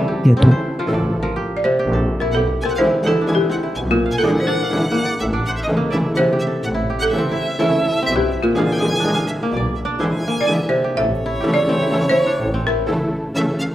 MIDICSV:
0, 0, Header, 1, 3, 480
1, 0, Start_track
1, 0, Tempo, 566038
1, 1390, Time_signature, 4, 2, 24, 8
1, 10960, End_track
2, 0, Start_track
2, 0, Title_t, "Balafon"
2, 0, Program_c, 0, 12
2, 0, Note_on_c, 0, 76, 74
2, 396, Note_off_c, 0, 76, 0
2, 1328, Note_on_c, 0, 74, 63
2, 1387, Note_off_c, 0, 74, 0
2, 1392, Note_on_c, 0, 72, 87
2, 1868, Note_on_c, 0, 70, 80
2, 1887, Note_off_c, 0, 72, 0
2, 1990, Note_on_c, 0, 69, 78
2, 1998, Note_off_c, 0, 70, 0
2, 2235, Note_on_c, 0, 70, 79
2, 2241, Note_off_c, 0, 69, 0
2, 2356, Note_off_c, 0, 70, 0
2, 2361, Note_on_c, 0, 72, 88
2, 2599, Note_on_c, 0, 69, 82
2, 2604, Note_off_c, 0, 72, 0
2, 2839, Note_on_c, 0, 67, 79
2, 2844, Note_off_c, 0, 69, 0
2, 3315, Note_on_c, 0, 65, 80
2, 3332, Note_off_c, 0, 67, 0
2, 3548, Note_on_c, 0, 69, 81
2, 3563, Note_off_c, 0, 65, 0
2, 3732, Note_on_c, 0, 72, 50
2, 3741, Note_off_c, 0, 69, 0
2, 3791, Note_on_c, 0, 70, 79
2, 3792, Note_off_c, 0, 72, 0
2, 4720, Note_off_c, 0, 70, 0
2, 5233, Note_on_c, 0, 72, 85
2, 5956, Note_on_c, 0, 69, 77
2, 5976, Note_off_c, 0, 72, 0
2, 6917, Note_on_c, 0, 67, 74
2, 6944, Note_off_c, 0, 69, 0
2, 7145, Note_on_c, 0, 65, 74
2, 7163, Note_off_c, 0, 67, 0
2, 8793, Note_off_c, 0, 65, 0
2, 8825, Note_on_c, 0, 74, 87
2, 9065, Note_on_c, 0, 72, 76
2, 9075, Note_off_c, 0, 74, 0
2, 9304, Note_on_c, 0, 76, 105
2, 9315, Note_off_c, 0, 72, 0
2, 9783, Note_on_c, 0, 74, 91
2, 9801, Note_off_c, 0, 76, 0
2, 10232, Note_off_c, 0, 74, 0
2, 10256, Note_on_c, 0, 72, 88
2, 10742, Note_on_c, 0, 70, 86
2, 10756, Note_off_c, 0, 72, 0
2, 10960, Note_off_c, 0, 70, 0
2, 10960, End_track
3, 0, Start_track
3, 0, Title_t, "Kora"
3, 0, Program_c, 1, 46
3, 0, Note_on_c, 1, 48, 78
3, 0, Note_on_c, 1, 55, 69
3, 0, Note_on_c, 1, 60, 59
3, 0, Note_on_c, 1, 64, 62
3, 0, Note_on_c, 1, 72, 64
3, 67, Note_on_c, 1, 67, 61
3, 238, Note_off_c, 1, 72, 0
3, 308, Note_off_c, 1, 60, 0
3, 312, Note_on_c, 1, 60, 77
3, 433, Note_on_c, 1, 72, 71
3, 470, Note_off_c, 1, 48, 0
3, 470, Note_off_c, 1, 55, 0
3, 671, Note_on_c, 1, 53, 76
3, 673, Note_on_c, 1, 65, 66
3, 722, Note_off_c, 1, 64, 0
3, 796, Note_on_c, 1, 74, 53
3, 1030, Note_off_c, 1, 53, 0
3, 1039, Note_on_c, 1, 70, 60
3, 1040, Note_on_c, 1, 53, 69
3, 1151, Note_off_c, 1, 67, 0
3, 1154, Note_on_c, 1, 67, 66
3, 1398, Note_on_c, 1, 48, 76
3, 1433, Note_off_c, 1, 53, 0
3, 1440, Note_off_c, 1, 72, 0
3, 1517, Note_off_c, 1, 67, 0
3, 1520, Note_on_c, 1, 67, 67
3, 1638, Note_on_c, 1, 69, 60
3, 1689, Note_off_c, 1, 70, 0
3, 1736, Note_off_c, 1, 74, 0
3, 1838, Note_off_c, 1, 60, 0
3, 1877, Note_on_c, 1, 64, 76
3, 1928, Note_off_c, 1, 65, 0
3, 2003, Note_off_c, 1, 67, 0
3, 2006, Note_on_c, 1, 67, 59
3, 2249, Note_on_c, 1, 60, 79
3, 2360, Note_off_c, 1, 64, 0
3, 2364, Note_on_c, 1, 64, 68
3, 2603, Note_off_c, 1, 64, 0
3, 2606, Note_on_c, 1, 64, 80
3, 2608, Note_off_c, 1, 64, 0
3, 2608, Note_on_c, 1, 64, 67
3, 2725, Note_on_c, 1, 62, 57
3, 2755, Note_off_c, 1, 69, 0
3, 2960, Note_off_c, 1, 60, 0
3, 2964, Note_on_c, 1, 60, 63
3, 3077, Note_off_c, 1, 64, 0
3, 3080, Note_on_c, 1, 64, 59
3, 3204, Note_off_c, 1, 67, 0
3, 3315, Note_on_c, 1, 46, 77
3, 3357, Note_off_c, 1, 48, 0
3, 3440, Note_on_c, 1, 77, 60
3, 3490, Note_off_c, 1, 64, 0
3, 3563, Note_on_c, 1, 79, 61
3, 3793, Note_off_c, 1, 62, 0
3, 3797, Note_on_c, 1, 62, 70
3, 3921, Note_off_c, 1, 77, 0
3, 3924, Note_on_c, 1, 77, 59
3, 4167, Note_on_c, 1, 58, 70
3, 4283, Note_on_c, 1, 74, 66
3, 4353, Note_off_c, 1, 79, 0
3, 4490, Note_off_c, 1, 60, 0
3, 4517, Note_off_c, 1, 62, 0
3, 4519, Note_off_c, 1, 74, 0
3, 4520, Note_on_c, 1, 62, 75
3, 4522, Note_on_c, 1, 74, 62
3, 4650, Note_on_c, 1, 72, 57
3, 4771, Note_off_c, 1, 77, 0
3, 4888, Note_off_c, 1, 58, 0
3, 4891, Note_on_c, 1, 58, 70
3, 5003, Note_off_c, 1, 74, 0
3, 5006, Note_on_c, 1, 74, 58
3, 5244, Note_on_c, 1, 48, 77
3, 5279, Note_off_c, 1, 46, 0
3, 5365, Note_on_c, 1, 67, 65
3, 5486, Note_on_c, 1, 69, 62
3, 5537, Note_off_c, 1, 58, 0
3, 5657, Note_off_c, 1, 72, 0
3, 5719, Note_on_c, 1, 64, 72
3, 5846, Note_off_c, 1, 67, 0
3, 5849, Note_on_c, 1, 67, 59
3, 5944, Note_off_c, 1, 62, 0
3, 5946, Note_off_c, 1, 74, 0
3, 6089, Note_on_c, 1, 60, 76
3, 6198, Note_off_c, 1, 64, 0
3, 6202, Note_on_c, 1, 64, 69
3, 6439, Note_off_c, 1, 64, 0
3, 6442, Note_on_c, 1, 64, 66
3, 6445, Note_off_c, 1, 64, 0
3, 6445, Note_on_c, 1, 64, 81
3, 6603, Note_off_c, 1, 69, 0
3, 6801, Note_off_c, 1, 60, 0
3, 6805, Note_on_c, 1, 60, 78
3, 6912, Note_off_c, 1, 64, 0
3, 6916, Note_on_c, 1, 64, 64
3, 7047, Note_off_c, 1, 67, 0
3, 7152, Note_on_c, 1, 46, 77
3, 7198, Note_off_c, 1, 48, 0
3, 7277, Note_on_c, 1, 77, 64
3, 7327, Note_off_c, 1, 64, 0
3, 7395, Note_on_c, 1, 79, 59
3, 7631, Note_on_c, 1, 62, 77
3, 7748, Note_off_c, 1, 77, 0
3, 7752, Note_on_c, 1, 77, 61
3, 7995, Note_on_c, 1, 58, 68
3, 8112, Note_on_c, 1, 74, 69
3, 8185, Note_off_c, 1, 79, 0
3, 8331, Note_off_c, 1, 60, 0
3, 8349, Note_off_c, 1, 62, 0
3, 8350, Note_off_c, 1, 74, 0
3, 8353, Note_on_c, 1, 62, 79
3, 8354, Note_on_c, 1, 74, 61
3, 8479, Note_on_c, 1, 72, 56
3, 8599, Note_off_c, 1, 77, 0
3, 8711, Note_off_c, 1, 58, 0
3, 8714, Note_on_c, 1, 58, 65
3, 8822, Note_off_c, 1, 74, 0
3, 8825, Note_on_c, 1, 74, 60
3, 9066, Note_on_c, 1, 48, 73
3, 9114, Note_off_c, 1, 46, 0
3, 9194, Note_on_c, 1, 67, 61
3, 9304, Note_on_c, 1, 69, 57
3, 9355, Note_off_c, 1, 58, 0
3, 9486, Note_off_c, 1, 72, 0
3, 9547, Note_on_c, 1, 64, 70
3, 9667, Note_off_c, 1, 67, 0
3, 9671, Note_on_c, 1, 67, 53
3, 9765, Note_off_c, 1, 74, 0
3, 9777, Note_off_c, 1, 62, 0
3, 9912, Note_on_c, 1, 60, 81
3, 10021, Note_off_c, 1, 64, 0
3, 10025, Note_on_c, 1, 64, 63
3, 10263, Note_off_c, 1, 64, 0
3, 10266, Note_on_c, 1, 64, 80
3, 10270, Note_off_c, 1, 64, 0
3, 10270, Note_on_c, 1, 64, 63
3, 10399, Note_on_c, 1, 62, 55
3, 10421, Note_off_c, 1, 69, 0
3, 10630, Note_off_c, 1, 60, 0
3, 10633, Note_on_c, 1, 60, 69
3, 10748, Note_off_c, 1, 64, 0
3, 10751, Note_on_c, 1, 64, 66
3, 10868, Note_off_c, 1, 67, 0
3, 10960, Note_off_c, 1, 48, 0
3, 10960, Note_off_c, 1, 60, 0
3, 10960, Note_off_c, 1, 62, 0
3, 10960, Note_off_c, 1, 64, 0
3, 10960, End_track
0, 0, End_of_file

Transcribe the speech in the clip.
越多。